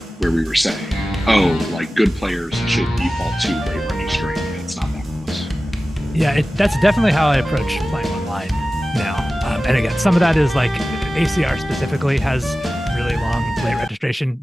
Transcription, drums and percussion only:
0.23 kick loud
0.23 open hi-hat medium
0.45 open hi-hat medium
0.68 snare loud
0.68 open hi-hat medium
0.91 kick loud
0.91 open hi-hat medium
1.14 kick loud
1.14 open hi-hat medium
1.37 open hi-hat medium
1.60 snare loud
1.60 open hi-hat medium
1.83 open hi-hat medium
2.06 kick loud
2.06 open hi-hat medium
2.29 open hi-hat medium
2.53 snare medium
2.63 high tom medium
2.74 mid tom medium
2.86 floor tom medium
2.97 kick loud
2.97 crash loud
3.21 open hi-hat medium
3.43 snare loud
3.43 open hi-hat medium
3.66 kick medium
3.66 open hi-hat medium
3.89 kick loud
3.89 open hi-hat medium
4.13 kick medium
4.13 open hi-hat medium
4.35 snare loud
4.35 open hi-hat medium
4.59 open hi-hat medium
4.82 kick loud
4.82 open hi-hat medium
5.05 open hi-hat medium
5.27 snare loud
5.27 open hi-hat medium
5.50 kick medium
5.50 open hi-hat medium
5.73 kick loud
5.73 open hi-hat medium
5.96 kick medium
5.96 open hi-hat medium
6.20 snare loud
6.20 open hi-hat medium
6.43 open hi-hat medium
6.55 snare soft
6.65 kick loud
6.65 open hi-hat medium
6.88 open hi-hat medium
7.11 snare loud
7.11 open hi-hat medium
7.34 kick medium
7.34 open hi-hat medium
7.57 kick loud
7.57 open hi-hat medium
7.80 kick medium
7.80 open hi-hat medium
8.03 snare loud
8.03 open hi-hat medium
8.27 open hi-hat medium
8.39 snare soft
8.49 kick loud
8.49 open hi-hat medium
8.72 open hi-hat medium
8.95 snare loud
8.95 open hi-hat medium
9.18 kick medium
9.18 open hi-hat medium
9.30 kick medium
9.41 kick medium
9.41 open hi-hat medium
9.64 kick medium
9.64 open hi-hat medium
9.88 snare medium
10.11 snare medium
10.22 snare medium
10.33 kick loud
10.33 open hi-hat medium
10.56 open hi-hat medium
10.79 snare loud
10.79 open hi-hat medium
11.02 kick medium
11.02 open hi-hat medium
11.25 kick loud
11.25 open hi-hat medium
11.49 kick medium
11.49 open hi-hat medium
11.71 snare loud
11.71 open hi-hat medium
11.95 open hi-hat medium
12.08 snare soft
12.18 kick loud
12.18 open hi-hat medium
12.40 open hi-hat medium
12.64 snare loud
12.64 open hi-hat medium
12.87 kick medium
12.87 open hi-hat medium
13.10 kick loud
13.10 open hi-hat medium
13.33 kick medium
13.33 open hi-hat medium
13.56 snare loud
13.56 open hi-hat medium
13.68 snare soft
13.79 open hi-hat medium

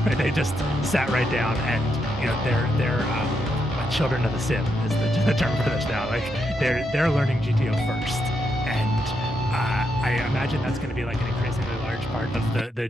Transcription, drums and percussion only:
0.12 kick loud
0.12 ride loud
0.60 kick loud
0.60 ride medium
1.07 snare loud
1.07 ride medium
1.55 kick loud
1.55 ride medium
2.03 kick medium
2.27 kick medium
2.51 mid tom medium
2.75 mid tom medium
2.99 snare medium
3.23 snare medium
3.46 kick loud
3.69 floor tom medium
3.94 kick loud
3.94 floor tom medium
4.42 floor tom medium
4.66 kick loud
4.66 floor tom medium
4.92 snare medium
5.14 floor tom medium
5.14 mid tom medium
5.38 kick loud
5.38 floor tom loud
5.86 kick medium
5.86 floor tom medium
6.10 floor tom medium
6.58 floor tom medium
7.05 kick medium
7.05 floor tom medium
7.53 floor tom medium
7.53 mid tom medium
7.78 kick loud
7.78 floor tom medium
8.02 kick loud
8.26 floor tom medium
8.50 floor tom medium
8.74 kick loud
8.98 kick medium
8.98 floor tom medium
8.98 mid tom medium
9.22 floor tom medium
9.46 mid tom medium
9.70 floor tom medium
9.94 floor tom medium
10.18 kick loud
10.42 floor tom medium
10.67 snare medium
10.90 floor tom medium
11.14 kick loud
11.14 mid tom medium
11.38 floor tom medium
11.38 mid tom medium
11.62 kick medium
11.62 floor tom medium
12.10 floor tom medium
12.34 kick loud
12.34 floor tom medium

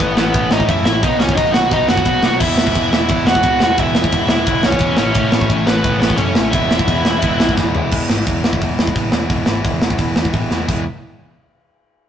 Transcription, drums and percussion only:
0.00 kick loud
0.00 ride medium
0.17 snare loud
0.34 kick loud
0.34 ride medium
0.51 snare loud
0.60 kick medium
0.69 kick loud
0.69 ride medium
0.85 snare loud
1.03 kick loud
1.03 ride medium
1.20 snare loud
1.29 kick medium
1.38 kick loud
1.38 ride medium
1.54 snare loud
1.71 kick loud
1.71 ride medium
1.89 snare loud
1.97 kick medium
2.05 kick loud
2.05 ride medium
2.23 snare loud
2.40 kick loud
2.40 crash loud
2.58 snare loud
2.67 kick medium
2.75 kick loud
2.75 ride medium
2.93 snare loud
3.08 kick loud
3.08 ride medium
3.27 snare loud
3.35 kick medium
3.43 kick loud
3.43 ride medium
3.60 snare loud
3.78 kick loud
3.78 ride medium
3.95 snare loud
4.04 kick medium
4.12 kick loud
4.12 ride medium
4.29 snare loud
4.46 kick loud
4.46 ride medium
4.63 snare loud
4.72 kick medium
4.79 kick loud
4.79 ride medium
4.97 snare loud
5.14 kick loud
5.14 ride medium
5.32 snare loud
5.41 kick medium
5.50 kick loud
5.50 ride medium
5.67 snare loud
5.84 kick loud
5.84 ride medium
6.02 snare loud
6.10 kick medium
6.17 kick loud
6.17 ride medium
6.35 snare loud
6.53 kick loud
6.53 ride medium
6.71 snare loud
6.79 kick medium
6.88 kick loud
6.88 ride medium
7.05 snare loud
7.22 kick loud
7.22 ride medium
7.40 snare loud
7.49 kick medium
7.57 kick loud
7.57 snare medium
7.75 floor tom loud
7.91 kick loud
7.91 crash loud
8.10 snare loud
8.26 kick loud
8.26 open hi-hat medium
8.44 snare loud
8.53 kick medium
8.62 kick loud
8.62 open hi-hat medium
8.79 snare loud
8.87 kick medium
8.96 kick loud
8.96 open hi-hat medium
9.12 snare loud
9.30 kick loud
9.30 open hi-hat medium
9.46 snare loud
9.65 kick loud
9.65 open hi-hat medium
9.82 snare loud
9.90 kick medium
9.98 kick loud
9.98 open hi-hat medium
10.16 snare loud
10.25 kick medium
10.33 kick medium
10.33 open hi-hat medium
10.51 snare medium
10.68 kick loud
10.68 crash medium

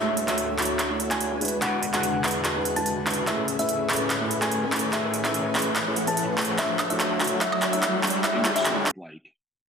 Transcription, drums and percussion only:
0.17 closed hi-hat medium
0.28 clap soft
0.28 closed hi-hat medium
0.38 closed hi-hat medium
0.58 clap soft
0.58 closed hi-hat soft
0.62 closed hi-hat medium
0.65 closed hi-hat medium
0.79 clap soft
0.79 closed hi-hat medium
1.00 closed hi-hat medium
1.11 clap soft
1.11 closed hi-hat medium
1.21 closed hi-hat medium
1.41 closed hi-hat soft
1.45 closed hi-hat medium
1.48 closed hi-hat medium
1.62 clap medium
1.62 closed hi-hat medium
1.83 closed hi-hat medium
1.94 clap soft
1.94 closed hi-hat medium
2.03 closed hi-hat medium
2.24 clap medium
2.24 closed hi-hat soft
2.28 closed hi-hat medium
2.31 closed hi-hat medium
2.45 clap medium
2.45 closed hi-hat medium
2.65 closed hi-hat medium
2.76 closed hi-hat medium
2.86 closed hi-hat medium
3.07 clap medium
3.07 closed hi-hat soft
3.10 closed hi-hat medium
3.14 closed hi-hat medium
3.27 clap medium
3.27 closed hi-hat medium
3.48 closed hi-hat medium
3.59 closed hi-hat medium
3.69 closed hi-hat medium
3.89 clap medium
3.89 closed hi-hat soft
3.93 closed hi-hat medium
3.96 closed hi-hat medium
4.10 clap medium
4.10 closed hi-hat medium
4.31 closed hi-hat medium
4.42 clap medium
4.42 closed hi-hat medium
4.52 closed hi-hat medium
4.72 clap medium
4.72 closed hi-hat soft
4.76 closed hi-hat medium
4.79 closed hi-hat medium
4.93 clap medium
4.93 closed hi-hat medium
5.14 closed hi-hat medium
5.25 clap medium
5.25 closed hi-hat medium
5.34 closed hi-hat medium
5.55 clap medium
5.55 closed hi-hat soft
5.59 closed hi-hat medium
5.62 closed hi-hat medium
5.76 clap medium
5.76 closed hi-hat medium
5.96 closed hi-hat medium
6.07 closed hi-hat medium
6.17 closed hi-hat medium
6.38 clap medium
6.38 closed hi-hat soft
6.41 closed hi-hat medium
6.45 closed hi-hat medium
6.58 clap medium
6.58 closed hi-hat medium
6.79 clap medium
6.79 closed hi-hat medium
6.79 high woodblock medium
6.90 closed hi-hat medium
7.00 clap medium
7.00 closed hi-hat medium
7.20 clap medium
7.20 closed hi-hat soft
7.24 closed hi-hat medium
7.27 closed hi-hat medium
7.41 clap medium
7.41 closed hi-hat medium
7.52 high woodblock medium
7.62 clap medium
7.62 closed hi-hat medium
7.73 closed hi-hat medium
7.83 clap medium
7.83 closed hi-hat medium
8.03 clap medium
8.03 closed hi-hat soft
8.07 closed hi-hat medium
8.10 closed hi-hat medium
8.24 clap medium
8.24 closed hi-hat medium
8.45 clap medium
8.45 closed hi-hat medium
8.56 closed hi-hat medium
8.65 clap medium
8.65 closed hi-hat medium
8.86 clap medium
8.86 closed hi-hat soft

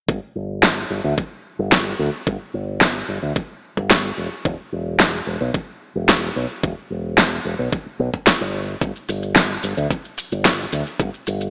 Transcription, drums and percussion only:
0.09 kick loud
0.63 kick loud
0.63 snare loud
1.18 kick loud
1.72 kick loud
1.72 snare loud
2.27 kick loud
2.81 kick loud
2.81 snare loud
3.36 kick loud
3.77 kick medium
3.91 kick loud
3.91 snare loud
4.45 kick loud
5.00 kick loud
5.00 snare loud
5.54 kick loud
6.09 kick loud
6.09 snare loud
6.63 kick loud
7.18 kick loud
7.18 snare loud
7.73 kick loud
8.14 kick medium
8.27 kick loud
8.27 snare loud
8.81 kick loud
8.81 shaker soft
8.96 shaker soft
9.09 open hi-hat loud
9.09 shaker medium
9.23 shaker soft
9.36 kick loud
9.36 snare loud
9.36 shaker soft
9.50 shaker soft
9.63 open hi-hat medium
9.63 shaker medium
9.78 shaker soft
9.91 kick loud
9.91 shaker soft
10.05 shaker soft
10.18 open hi-hat loud
10.18 shaker medium
10.32 shaker soft
10.45 kick loud
10.45 snare loud
10.45 shaker soft
10.60 shaker soft
10.72 open hi-hat medium
10.72 shaker medium
10.87 shaker soft
11.00 kick loud
11.00 shaker soft
11.14 shaker soft
11.27 open hi-hat loud
11.27 shaker medium
11.41 shaker soft

